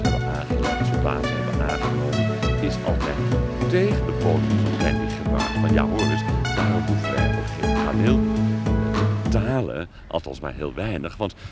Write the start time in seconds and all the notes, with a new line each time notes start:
0.05 B2 D3 F#3 A3 B3 D4 F#4 A4 F#5, kick, closed hi-hat
0.21 closed hi-hat
0.35 closed hi-hat
0.50 A3 B3 D4 F#4 A4, kick
0.64 F#5, snare, clap, closed hi-hat
0.80 B2
0.94 A3 B3 D4 F#4 A4, kick, closed hi-hat
1.24 B2 D5, closed hi-hat
1.53 C#3 A3 B3 D4 F#4 A4, kick, closed hi-hat
1.69 F#5
1.83 B2, snare, clap, closed hi-hat
2.13 A2 E5, closed hi-hat
2.28 F#4 A4
2.42 B2 A3 B3 D4 F#4 A4 C#5 E5, kick, closed hi-hat
2.58 closed hi-hat
2.72 closed hi-hat
2.88 A3 B3 D4 F#4 A4, kick
3.02 snare, clap, closed hi-hat
3.18 B2
3.32 A3 B3 D4 F#4 A4, kick, closed hi-hat
3.61 B2, closed hi-hat
3.91 B2 A3 B3 D4 F#4 A4, kick, closed hi-hat
4.21 A2, snare, closed hi-hat
4.29 snare
4.36 snare
4.43 snare
4.50 G#2, snare, closed hi-hat
4.58 snare
4.66 F#4 A4, snare, closed hi-hat
4.73 snare
4.80 A2 C#3 E3 A3 C#4 E4 G#4 A4 G#5, kick, closed hi-hat
4.96 closed hi-hat
5.10 closed hi-hat
5.25 A3 C#4 E4 G#4 A4, kick
5.39 A5, snare, clap, closed hi-hat
5.55 A2
5.69 A3 C#4 E4 G#4 A4, kick, closed hi-hat
5.99 A2 A5, closed hi-hat
6.28 B2 A3 C#4 E4 G#4 A4, kick, closed hi-hat
6.45 F#5
6.58 A2, snare, clap, closed hi-hat
6.88 G#2, closed hi-hat
7.04 G#4 B4 E5
7.17 A2 A3 C#4 E4 G#4 A4 G#5, kick, closed hi-hat
7.33 closed hi-hat
7.48 closed hi-hat
7.63 A3 C#4 E4 G#4 A4 G#5, kick
7.77 snare, clap, closed hi-hat
7.93 A2
8.07 A3 C#4 E4 G#4 A4, kick, closed hi-hat
8.36 A2, closed hi-hat
8.66 A2 A3 C#4 E4 G#4 B4, kick, closed hi-hat
8.96 G#2, snare, clap, closed hi-hat
9.25 A2, kick, closed hi-hat
9.41 G#4 A4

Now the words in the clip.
hebben aangelegd, soldaten hebben aangenomen, is altijd tegen de koning van Candy gebruikt. Van ja, hoor eens, daarom hoeven wij ook geen kaneel eh, te betalen, althans maar heel weinig, want